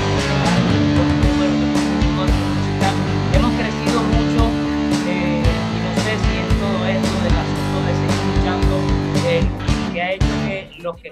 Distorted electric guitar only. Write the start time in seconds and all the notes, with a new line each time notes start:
Already playing: G2 D3 G3
0.17 C#3 G#3 C#4
0.43 A#2 F3 A#3
0.69 D3 A3 D4
1.21 D3 A3 D4
2.00 D3 A3 D4
2.27 G2 D3 G3
3.06 G2 D3 G3
3.32 D3 A3 D4
4.12 D3 A3 D4
5.44 A2 E3 A3
6.22 A2 E3 A3
7.28 G2 D3 G3
8.07 G2 D3 G3
9.67 D3 A3 D4
10.21 D3 A3 D4